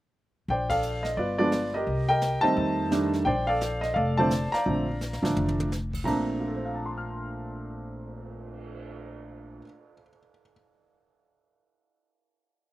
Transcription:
0.48 A#1 C5 D5 G5, brush sweep
0.70 A4 D5 F5, kick, ride
0.83 hi-hat pedal
1.03 D#5, snare
1.17 G1 F4 B4 D5, brush sweep
1.38 F3 G#3 B3 D4 F4 B4 D5
1.52 snare, hi-hat pedal
1.74 G4 A#4 D#5
1.87 C2, brush sweep
2.09 A#4 D#5 G5
2.21 snare, hi-hat pedal
2.41 D#3 G3 A3 C4 C5 D#5 A5, muted upright bass stroke
2.57 F2, brush sweep
2.91 D#3 G3 A3 D4, snare, hi-hat pedal
3.13 snare
3.25 A#1 C5 D5 G5, brush sweep
3.47 A4 D5 F5
3.61 snare, hi-hat pedal
3.81 D#5, snare
3.94 F1 A4 D5 F5, brush sweep
4.17 D3 F3 A3 C4 C5 D5 A5
4.31 snare, hi-hat pedal
4.52 D5 F5 A#5, muted upright bass stroke, snare
4.66 A#1 D3 F3 A3 C4, brush sweep
5.01 snare, hi-hat pedal
5.13 snare
5.22 A1 D3 F3 A3 D4, snare
5.36 F1, high tom
5.48 high tom
5.60 high tom
5.72 snare, hi-hat pedal
5.93 kick, crash
6.04 A#1 A#2 A3 C4 D4 A#5, kick, crash
6.28 cymbal swell
6.40 F4
6.48 A4
6.56 C5
6.65 F5
6.75 A5
6.86 C6
6.98 F6

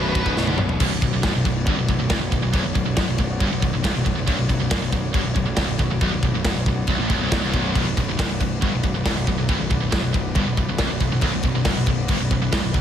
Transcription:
Already playing: B0 B1 F#2 B2 B3 D4 F#4 B4 C#5
0.04 B1 F#2
0.12 B1 F#2, kick, ride
0.16 B1 B2
0.20 F#2
0.26 B1 F#2, kick
0.35 B0 B1 F#2 B2, snare
0.43 B1 F#2
0.47 B1 F#2, high tom
0.58 B1 F#2 B2, mid tom
0.69 floor tom
0.80 B0 B1 B3 F#4 C#5 D5, kick, crash
0.92 B0 B1
1.01 B0 B1, kick, crash
1.14 B0 B1
1.23 F#1 F#2, kick, snare, crash
1.35 B0 B1
1.45 B0 B1, kick, crash
1.66 G1 G2, kick, crash
1.78 B0 B1
1.88 B0 B1, kick, crash
1.99 B0 B1
2.09 C1 C2, kick, snare, crash
2.21 B0 B1
2.32 B0 B1, kick, crash
2.43 B0 B1
2.53 B0 B1, kick, crash
2.64 B0 B1
2.75 B0 B1, kick, crash
2.86 B0 B1
2.97 F#1 F#2, kick, snare, crash
3.08 B0 B1
3.18 B0 B1, kick, crash
3.40 G1 G2, kick, crash
3.52 B0 B1
3.62 B0 B1, kick, crash
3.74 B0 B1
3.84 C1 C2, kick, snare, crash
3.96 B0 B1
4.05 B0 B1, kick, crash
4.17 B0 B1
4.28 B0 B1, kick, crash
4.39 B0 B1
4.49 B0 B1, kick, crash
4.60 B0 B1
4.71 F#1 F#2, kick, snare, crash
4.82 B0 B1
4.92 B0 B1, kick, crash
5.14 G1 G2, kick, crash
5.25 B0 B1
5.36 B0 B1, kick, crash
5.46 B0 B1
5.57 C1 C2, kick, snare, crash
5.68 B0 B1
5.79 B0 B1, kick, crash
5.91 B0 B1
6.01 B0 B1, kick, crash
6.12 B0 B1
6.23 B0 B1, kick, crash
6.33 B0 B1
6.45 F#1 F#2, kick, snare, crash
6.55 B0 B1
6.66 B0 B1, kick, crash
6.87 C1 C2, kick, crash
6.99 A1 A2
7.10 B0 B1, kick, crash
7.21 C1 C2
7.31 B0 B1, kick, snare, crash
7.42 C1 C2
7.53 B0 B1, kick, crash
7.75 B0 B1 B4, kick, crash
7.87 B0 B1
7.97 B0 B1, kick, crash
8.09 B0 B1
8.19 F#1 F#2, kick, snare, crash
8.29 B0 B1
8.40 B0 B1, kick, crash
8.62 G1 G2, kick, crash
8.74 B0 B1
8.83 B0 B1, kick, crash
8.96 B0 B1
9.06 C1 C2, kick, snare, crash
9.17 B0 B1
9.27 B0 B1, kick, crash
9.38 B0 B1
9.49 B0 B1, kick, crash
9.60 B0 B1
9.70 B0 B1, kick, crash
9.82 B0 B1
9.92 F#1 F#2, kick, snare, crash
10.03 B0 B1
10.14 B0 B1, kick, crash
10.35 G1 G2, kick, crash
10.47 B0 B1
10.57 B0 B1, kick, crash
10.69 B0 B1
10.78 C1 C2, kick, snare, crash
10.90 B0 B1
11.00 B0 B1, kick, crash
11.12 B0 B1
11.21 B0 B1, kick, crash
11.33 B0 B1
11.43 B0 B1, kick, crash
11.55 B0 B1
11.65 F#1 F#2, kick, snare, crash
11.77 B0 B1
11.86 B0 B1, kick, crash
12.08 G1 G2, kick, crash
12.20 B0 B1
12.31 B0 B1, kick, crash
12.41 B0 B1
12.52 C1 C2, kick, snare, crash
12.63 B0 B1
12.74 B0 B1, kick, crash

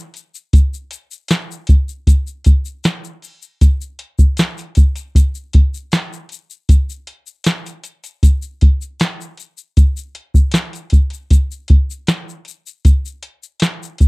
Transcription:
0.14 closed hi-hat, shaker
0.35 shaker
0.53 kick, closed hi-hat, shaker
0.74 shaker
0.91 closed hi-hat, shaker
1.11 shaker
1.28 snare, closed hi-hat, shaker
1.51 shaker
1.67 kick, closed hi-hat, shaker
1.89 shaker
2.07 kick, closed hi-hat, shaker
2.27 shaker
2.44 kick, closed hi-hat, shaker
2.65 shaker
2.84 snare, closed hi-hat, shaker
3.05 shaker
3.22 open hi-hat, shaker
3.42 shaker
3.61 kick, closed hi-hat, shaker
3.81 shaker
3.99 closed hi-hat
4.19 kick, shaker
4.37 snare, closed hi-hat, shaker
4.58 closed hi-hat, shaker
4.75 kick, closed hi-hat, shaker
4.96 closed hi-hat, shaker
5.15 kick, closed hi-hat, shaker
5.35 shaker
5.53 kick, closed hi-hat
5.74 shaker
5.92 snare, closed hi-hat, shaker
6.13 shaker
6.29 closed hi-hat, shaker
6.50 shaker
6.69 kick, closed hi-hat, shaker
6.90 shaker
7.07 closed hi-hat
7.27 shaker
7.44 snare, closed hi-hat, shaker
7.66 closed hi-hat, shaker
7.84 closed hi-hat, shaker
8.04 closed hi-hat, shaker
8.23 kick, closed hi-hat, shaker
8.42 shaker
8.61 kick, closed hi-hat
8.82 shaker
9.00 snare, closed hi-hat, shaker
9.21 shaker
9.37 closed hi-hat, shaker
9.58 shaker
9.77 kick, closed hi-hat, shaker
9.97 shaker
10.15 closed hi-hat
10.34 kick, shaker
10.52 snare, closed hi-hat, shaker
10.73 closed hi-hat, shaker
10.90 kick, closed hi-hat, shaker
11.10 closed hi-hat, shaker
11.30 kick, closed hi-hat, shaker
11.51 shaker
11.68 kick, closed hi-hat
11.90 shaker
12.07 snare, closed hi-hat, shaker
12.29 shaker
12.45 closed hi-hat, shaker
12.67 shaker
12.85 kick, closed hi-hat, shaker
13.06 shaker
13.23 closed hi-hat
13.43 shaker
13.60 snare, closed hi-hat, shaker
13.83 shaker
13.98 kick, closed hi-hat, shaker

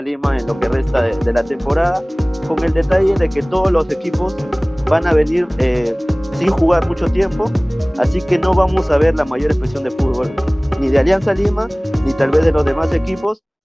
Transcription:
0.23 G#1 C4 D#4 F#4 A#4, kick, high conga, cabasa
0.39 cabasa
0.48 high conga, low conga, cabasa
0.62 G#1 C4 F#4 A#4, cross-stick, cabasa
0.72 D#4, kick, cabasa
0.87 low conga, cabasa
0.97 G#2 C4 F#4 A#4, cross-stick, cabasa
1.11 G#1 D#4, cabasa
1.21 A#3, kick, cabasa
1.37 cabasa
1.45 high conga, cabasa
1.60 F#1, high conga, cabasa
1.70 F#4, kick, cabasa
1.84 low conga, cabasa
1.94 C5, cabasa
2.09 D#4, cabasa
2.19 G#1 C4 D#4 F#4 A#4, kick, high conga, cabasa
2.34 cabasa
2.42 high conga, low conga, cabasa
2.58 G#1 C4 F#4 A#4, cross-stick, cabasa
2.67 D#4, kick, cabasa
2.82 low conga, cabasa
2.92 G#2 C4 F#4 A#4, kick, cross-stick, cabasa
3.06 G#1 D#4, cabasa
3.16 A#3, kick, cabasa
3.31 high conga, cabasa
3.41 low conga, cabasa
3.55 F#1, high conga, cabasa
3.65 F#4, kick, high conga, cabasa
3.80 cabasa
3.89 C5, high conga, cabasa
4.04 D#4, cabasa
4.13 A#1 C#4 D#4 G#4 C5, kick, high conga, cabasa
4.29 cabasa
4.38 high conga, low conga, cabasa
4.52 A#1 C#4 G#4 C5, cross-stick, cabasa
4.62 D#4, kick, cabasa
4.78 low conga, cabasa
4.87 A#2 C#4 G#4 C5, cross-stick, cabasa
5.01 A#1 D#4, cabasa
5.11 A#3, kick, cabasa
5.26 cabasa
5.35 high conga, cabasa
5.50 G#1, high conga, cabasa
5.60 F4, kick, cabasa
5.74 low conga, cabasa
5.84 C#5, cabasa
5.99 D#4, cabasa
6.09 A#1 C#4 D#4 G#4 C5, kick, high conga, cabasa
6.24 cabasa
6.32 high conga, low conga, cabasa
6.47 A#1 C#4 G#4 C5, cross-stick, cabasa
6.57 D#4, kick, cabasa
6.72 low conga, cabasa
6.82 A#2 C#4 G#4 C5, kick, cross-stick, cabasa
6.96 A#1 D#4, cabasa
7.06 F1 A#3, kick, cabasa
7.21 high conga, cabasa
7.31 D#4, low conga, cabasa
7.45 A#2, high conga, cabasa
7.55 F4, kick, high conga, cabasa
7.69 A#4, cabasa
7.79 A#1 D#5, high conga, cabasa
7.94 C#4, cabasa
8.04 C#2 D#4 G#4 C#5, kick, mid tom, high conga, cabasa
8.19 cabasa
8.28 high conga, low conga, cabasa
8.43 C#2 D#4 G#4 C#5, cross-stick, cabasa
8.53 D#4, kick, cabasa
8.68 low conga, cabasa
8.77 G#1 D#4 G#4 C#5, cross-stick, cabasa
8.91 C#2 D#4, cabasa
9.01 A#3, kick, mid tom, cabasa
9.17 cabasa
9.26 high conga, cabasa
9.40 G#1, high conga, cabasa
9.50 F#4, kick, cabasa
9.64 mid tom, low conga, cabasa
9.74 C#5, cabasa
9.89 D#4, cabasa
9.99 C#2 D#4 G#4 C#5, kick, mid tom, high conga, cabasa
10.14 cabasa
10.23 high conga, low conga, cabasa
10.37 C#2 D#4 G#4 C#5, cross-stick, cabasa
10.47 D#4, kick, cabasa
10.63 low conga, cabasa
10.72 G#1 D#4 G#4 C#5, kick, cross-stick, cabasa
10.86 C#2 D#4, cabasa
10.96 A#3, kick, cabasa
11.11 high conga, cabasa
11.21 mid tom, low conga, cabasa
11.35 G#1, high conga, cabasa
11.45 F#4, kick, high conga, cabasa
11.60 cabasa
11.69 C#5, high conga, cabasa
11.84 D#4, mid tom, cabasa
11.94 D#2 D#4 F4 F#4 C#5, kick, mid tom, high conga, cabasa
12.09 cabasa
12.19 high conga, low conga, cabasa
12.33 D#2 F4 F#4 C#5, cross-stick, cabasa
12.43 D#4, kick, cabasa
12.58 low conga, cabasa
12.67 D#1 F4 F#4 C#5, cross-stick, cabasa
12.81 D#2 D#4, cabasa
12.91 A#3, kick, mid tom, cabasa
13.07 cabasa
13.16 high conga, cabasa

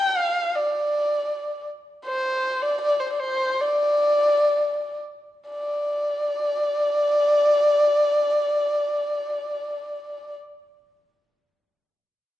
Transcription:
Already playing: G5
0.17 F5
0.55 D5
2.06 C5
2.62 D5
2.81 D5
3.00 C5
3.12 D5
3.20 C5
3.61 D5
5.50 D5

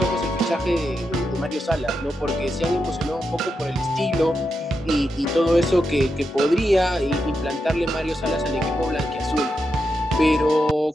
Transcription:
Already playing: F#3 A#3 E4 G4 C#5 G5 A#5 C#6
0.00 F#3 A#3 C#4 E4 G4, kick, snare, closed hi-hat
0.21 G1, closed hi-hat
0.39 snare, closed hi-hat
0.59 B1, closed hi-hat
0.76 A#1, closed hi-hat
0.96 closed hi-hat
1.12 B1 F#3 B3 C#4 D4 A4, kick, closed hi-hat
1.35 closed hi-hat
1.51 closed hi-hat
1.71 F#1, kick, closed hi-hat
1.88 cross-stick, closed hi-hat
2.10 closed hi-hat
2.25 F#3 A3 B3 D4 A4 D5, closed hi-hat
2.47 closed hi-hat
2.62 G#1 F#3 A3 C4 D#4 G#4 F#5, kick, closed hi-hat
2.84 closed hi-hat
3.01 kick, cross-stick, closed hi-hat
3.21 A#1, closed hi-hat
3.38 cross-stick, closed hi-hat
3.59 C2, closed hi-hat
3.76 C2 A5, kick, open hi-hat
3.96 E5, closed hi-hat
4.12 C#2 G3 B3 C#4 E4 G4, kick, closed hi-hat
4.35 closed hi-hat
4.51 closed hi-hat
4.71 A1, kick, closed hi-hat
4.89 cross-stick, closed hi-hat
5.09 closed hi-hat
5.24 B1 G3 B3 C#4 E4 G4, closed hi-hat
5.46 B1, closed hi-hat
5.61 F#1 G3 A#3 C#4 E4 F#4, kick, closed hi-hat
5.84 closed hi-hat
6.00 kick, closed hi-hat
6.21 closed hi-hat
6.37 E4 A#4, cross-stick, closed hi-hat
6.58 A#1, kick, closed hi-hat
6.75 A#1 G4 C#5, open hi-hat
6.95 A#4 E5, closed hi-hat
7.11 B1 A3 B3 C#4 D4 F#4 A4 A5, kick, closed hi-hat
7.34 closed hi-hat
7.50 closed hi-hat
7.70 F#1, kick, closed hi-hat
7.87 cross-stick, closed hi-hat
8.08 closed hi-hat
8.23 A3 B3 D4 F#4 D5, closed hi-hat
8.45 closed hi-hat
8.56 G5
8.61 A1 A3 B3 C#4 D4 F#4 F#5, kick, closed hi-hat
8.82 closed hi-hat
8.99 kick, cross-stick, closed hi-hat
9.19 B1 F#5, closed hi-hat
9.36 cross-stick, closed hi-hat
9.57 C#2, closed hi-hat
9.74 A#1 A5, kick, open hi-hat
9.94 closed hi-hat
10.11 B1 A3 B3 C#4 D4 E4 B5, kick, closed hi-hat
10.33 closed hi-hat
10.49 closed hi-hat

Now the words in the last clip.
ojos el fichaje de, Mario Salas, ¿no? Porque se han emocionado un poco por el estilo y, todo eso que, que podría implantarle Mario Salas al equipo blanquiazul pero